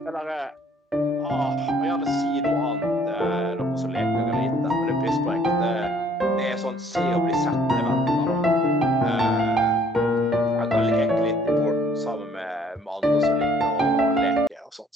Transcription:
Already playing: D5
0.92 D3 D5
1.30 C3 F5
1.68 C#3 G5
2.06 C#3 F5
2.44 D3 E5
2.82 E3 D5
3.20 F3 A4
3.59 C3
3.95 A2 F5
4.15 A#2
4.33 C3 A5
4.53 D3
4.70 E3 A#5
4.89 C3
5.07 D3 A5
5.27 E3
5.45 F3 G5
5.83 F5
6.20 G3 C5
6.95 F3 F5
7.15 E3
7.33 D3 A5
7.52 C3
7.70 A#2 A#5
7.89 C3
8.07 D3 A5
8.27 F3
8.44 E3 E5
8.64 D3
8.81 C3 G5
9.01 A#2
9.19 A2 A5
9.39 F5
9.57 G5
9.95 A#2 A#4
10.32 A#2 D5
10.71 A2 E5
10.92 D5
11.09 E3 C#5
11.47 D3 A3 A4 D5
13.03 D3 A3 D5
13.23 E5
13.41 F5
13.61 A5
13.79 C#3 A3 G5
13.99 E5
14.17 F5
14.36 D5

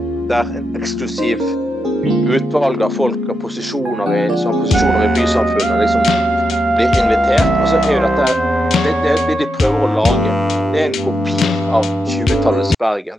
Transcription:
Already playing: D#2 F#3 G#3 A#3 C#4 F4
1.18 D#4 C5
1.40 C#4 A#4
1.85 C4 G#4
2.03 D3 G#3 A#3
2.08 C4 F4
3.85 G#5
4.06 F3 D4 F#5
4.29 G#3 F4 D5
4.52 C4 G#4
4.70 D#2 F#3 G#3 A#3 F#5, kick, closed hi-hat
4.75 C#4 F#4
5.15 D#5, closed hi-hat
5.60 D#2 F5, closed hi-hat
6.05 snare, closed hi-hat
6.50 F5, closed hi-hat
6.93 C#2, kick, closed hi-hat
7.37 C2 C#3 A#3 C4 E5, kick, closed hi-hat
7.42 E3 C#4 G4
7.83 C5, closed hi-hat
8.27 E2, closed hi-hat
8.71 C#5, snare, closed hi-hat
9.17 closed hi-hat
9.60 G#2, kick, closed hi-hat
10.03 G2 F3 A3 B3, kick, closed hi-hat
10.09 D4 G4
10.50 closed hi-hat
10.94 G2, closed hi-hat
11.38 snare, closed hi-hat
11.83 closed hi-hat
12.07 B3 G4
12.27 G2 C#4 A4, kick, closed hi-hat
12.52 D4 B4
12.70 E3

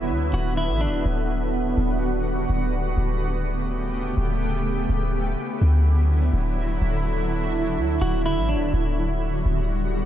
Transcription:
Already playing: D1 D3 F#3 B3 E4
0.09 D2
0.33 D1 F#4
0.57 E4
0.69 A1
0.81 D4
0.87 D1
1.05 D1 G3 F#4
1.77 D1
2.50 D1
2.97 D1 C#3 A3 G4
4.17 D1
4.89 D1 D3 F#3 E4
5.61 D2
6.33 D1
6.82 D1
7.77 D2
8.02 D1 F#4
8.26 E4
8.38 A1
8.49 D4
8.55 D1
8.73 D1 D3 G3 B3 F#4
9.46 D1

